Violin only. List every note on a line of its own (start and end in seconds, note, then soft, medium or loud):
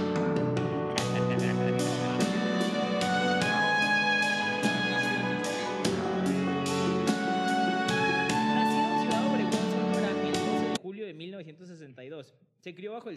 0.00 0.16 D5 loud
2.21 3.03 D5 medium
3.02 3.42 F#5 loud
3.42 4.60 G#5 loud
4.64 5.51 G#5 loud
7.07 7.92 F#5 medium
7.90 8.31 G#5 loud
8.31 9.49 A5 loud